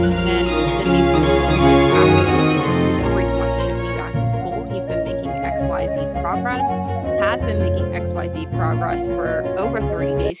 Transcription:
Already playing: A#1
0.02 F#3 F#6
0.11 F3 C#4 F4 A#4 F5 F6
0.48 D#3 D#6
0.66 C#3 C#6
0.84 C#2 F3 C#4 F4 G#4 F5 F6
1.12 D#3 D#6
1.20 C#3 C#4 F4 G#4 F5 C#6
1.47 D#3 D#6
1.56 C#3 C#4 F4 G#4 F5 C#6
1.91 F#2 D#3 A#3 C#4 F#4 A#4 C#5 D#6
2.11 G#4
2.18 F3 F6
2.27 D#2 D#3 C4 F#4 D#5 D#6
2.46 A#3 F#4
2.55 C#3 C#6
2.63 F2 C3 A3 C4 D#4 F4 A4 D#5 C6
3.00 A#1 A#2 A#3 C#4 F4 A#4 C#5 A#5
3.09 G#5
3.18 A#5
3.39 A#4
3.58 C5
3.76 C#5
3.95 A#4
4.13 A#1 A#2 A#3 C#4 F4 A#4 C#5 F5
4.32 A#1 A#2 F4 A#4 C#5
4.41 F#5
4.50 A#1 A#2 F4 A#4 C#5 F5
4.69 A#1 A#2 F4 A#4 C#5
4.87 A#1 A#2 F4 A#4 C#5 D#5
5.06 A#1 A#2 F4 A#4 C#5
5.23 C#2 C#3 G#3 C#4 G#4 C#5 F5
5.42 C#2 C#3 C#4 G#4 C#5
5.52 D#5
5.60 C#2 C#3 C#4 G#4 C#5
5.78 C#2 C#3 C#4 G#4 C#5
5.88 D#5
5.96 C#2 C#3 C#4 G#4 C#5
6.14 C#2 C#3 C#4 G#4 C#5 F5
6.32 F#1 F#2 A#3 C#4 F#4 A#4 F#5
6.50 F#1 F#2 C#4 F#4 A#4
6.59 G#5
6.68 F#1 F#2 C#4 F#4 A#4 F#5
6.85 F#1 F#2 C#4 F#4 A#4
6.95 F5
7.03 D#2 C4 F#4 C5 D#5
7.22 D#2 C4 F#4 C5
7.31 C#5
7.39 F1 F2 A3 C4 F4 A4 C#5
7.59 F1 F2 C4 F4 A4
7.76 F1 F2 C4 F4 A4 C5
7.95 F1 F2 C4 F4 A4
8.14 F1 F2 C4 F4 A4
8.33 F1 F2 C4 F4 A4
8.51 A#1 A#2 C#4 F4 A#4 F5
8.70 A#1 A#2 C#4 F4 A#4
8.79 F#5
8.88 A#1 A#2 C#4 F4 A#4 F5
9.06 A#1 A#2 C#4 F4 A#4 C#5
9.25 A#1 A#2 C#4 F4 F#4 A#4 D#5
9.43 A#1 A#2 C#4 F4 A#4 C#5
9.61 C#2 C#3 C#4 F4 G#4 F5
9.80 C#2 C#3 C#4 F4 G#4
9.89 D#5
9.97 C#2 C#3 C#4 F4 G#4 C#5
10.15 C#2 C#3 C#4 F4 G#4
10.25 D#5

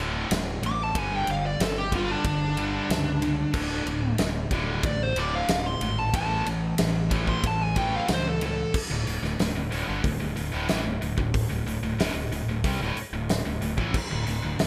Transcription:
Already playing: D1
0.00 D2 A2 D3
0.31 D1 D2 A2, snare, ride
0.62 A1 D2 A2 D6, ride
0.83 A5
0.95 G1 G2 D3 G3 G#5, kick, ride
1.15 G5
1.27 G1 G2 D3 F5, ride
1.46 D5
1.60 G1 G2 D3 A4, snare, ride
1.78 G4
1.92 G2 D3 G3 F4, kick, ride
2.11 D4
2.24 G1 G2 D3 D4, kick, ride
2.57 G2 D3 G3, ride
2.90 C#2 G2 D3, snare, ride
3.22 G2 D3, ride
3.54 D1 D2 A2 D3, kick, crash
3.86 D1 D2 A2, ride
4.18 D1 D2 A2, snare, ride
4.51 D1 D2 A2 D3, kick, ride
4.83 A1 D2 A2 D5, kick, ride
5.03 C5
5.15 D1 D2 A2 D3 D5, ride
5.35 F5
5.48 D1 D2 A2, snare, ride
5.66 C6
5.81 G#1 D2 A2, ride
5.99 A5
6.14 A1 A2 E3 A3 A5, kick, ride
6.46 A1 A2 E3, ride
6.78 A1 A2 E3, snare, ride
7.11 A2 E3 A3, kick, ride
7.27 C6, kick
7.43 A1 A2 E3 A5, kick, ride
7.62 G#5
7.76 A2 E3 A3 G5, kick, ride
7.96 F5
8.08 C#2 A2 E3, snare, ride
8.13 C5
8.29 A4
8.41 A2 E3, ride
8.46 A4
8.74 kick, crash
8.91 D1 D2 A2
9.07 D1 D2 A2, open hi-hat
9.22 D1 D2 A2, snare
9.39 D1 D2 A2, snare, open hi-hat
9.55 D1 D2 A2
9.71 D1 D2 A2, open hi-hat
9.88 G1 G2 D3
10.04 D1 D2 A2, kick, open hi-hat
10.20 D1 D2 A2
10.36 D1 D2 A2, open hi-hat
10.52 D1 D2 A2
10.69 A1 A2 E3, snare, open hi-hat
10.85 D1 D2 A2
11.01 D1 D2 A2, open hi-hat
11.17 D1 D2 A2, kick
11.34 kick, open hi-hat
11.50 D1 D2 A2
11.66 D1 D2 A2, open hi-hat
11.82 D1 D2 A2
11.98 D1 D2 A2, snare, open hi-hat
12.14 D1 D2 A2
12.31 D1 D2 A2, open hi-hat
12.46 D1 D2 A2
12.64 C2 C3 G3, kick, open hi-hat
12.81 D1 D2 A2
12.96 muted fingered electric bass stroke, muted distorted electric guitar stroke, open hi-hat
13.13 D1 D2 A2
13.29 snare, open hi-hat
13.46 D1 D2 A2
13.61 D1 D2 A2, open hi-hat
13.77 A1 A2 E3, kick
13.94 kick, crash
14.10 D1 D2 A2
14.26 D1 D2 A2, open hi-hat
14.42 D1 D2 A2
14.59 D1 D2 A2, snare, open hi-hat

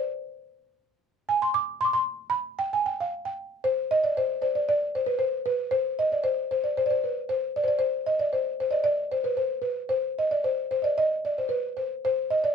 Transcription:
Already playing: C5
1.29 G#5
1.42 C6
1.54 D6
1.81 C6
1.85 D6
1.93 C6
2.30 B5
2.59 G5
2.73 G#5
2.86 G5
3.00 F5
3.25 G5
3.64 C5
3.91 D#5
4.04 D5
4.17 C5
4.42 C5 D5
4.55 D5
4.69 D5
4.95 C5
5.06 B4
5.19 C5
5.46 B4
5.71 C5
5.99 D#5
6.12 D5
6.24 C5
6.51 C5
6.64 D5
6.77 C5
6.86 D5
6.90 C5
7.04 B4
7.29 C5
7.56 D5
7.64 C5
7.68 D5
7.79 C5
8.06 D#5
8.19 D5
8.33 C5
8.60 C5
8.71 D5 D#5
8.84 D5
9.12 C5
9.24 B4 C5
9.37 C5
9.62 B4
9.89 C5
10.19 D#5
10.31 D5
10.44 C5
10.71 C5
10.82 D5 D#5
10.98 D#5
11.25 D5
11.38 C5
11.49 B4
11.77 C5
12.05 C5
12.30 D#5
12.44 D5

